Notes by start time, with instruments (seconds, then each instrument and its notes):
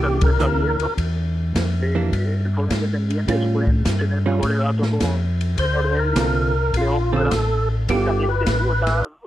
Already playing: tonewheel organ C2 G4, hollow-body jazz guitar E3 A#3 D4
0.21 tonewheel organ A#4, kick, ride
0.39 tonewheel organ D2, hollow-body jazz guitar E3 A#3 D4, hi-hat pedal
0.78 tonewheel organ D2, ride
0.97 tonewheel organ E2, kick, ride
1.54 tonewheel organ F2, kick, snare, hi-hat pedal, ride
1.95 hollow-body jazz guitar E3 A#3 D4
2.12 tonewheel organ G2, kick, ride
2.70 tonewheel organ G#2, kick, snare, hi-hat pedal, ride
3.10 ride
3.27 tonewheel organ A2, hollow-body jazz guitar G3 C#4 F4, kick, ride
3.67 kick
3.85 tonewheel organ G2, kick, snare, hi-hat pedal, ride
4.26 hollow-body jazz guitar G3 C#4 F4
4.43 tonewheel organ A2, kick, ride
4.82 snare
5.00 tonewheel organ F2, kick, snare, hi-hat pedal, ride
5.41 ride
5.58 tonewheel organ D2 C5, kick, ride
5.99 tonewheel organ A#4
6.15 tonewheel organ C2, hollow-body jazz guitar D3 C4 F4 A4, kick, snare, hi-hat pedal, ride
6.73 tonewheel organ A#1, kick, ride
6.77 tonewheel organ F4
7.12 hollow-body jazz guitar D3 C4 F4 A4, tonewheel organ A4
7.31 tonewheel organ A1, kick, snare, hi-hat pedal, ride
7.89 tonewheel organ G1 G4, hollow-body jazz guitar G3 B3 F4 A4, kick, ride
8.29 tonewheel organ B4
8.46 tonewheel organ A1, kick, snare, hi-hat pedal, ride
8.87 snare, ride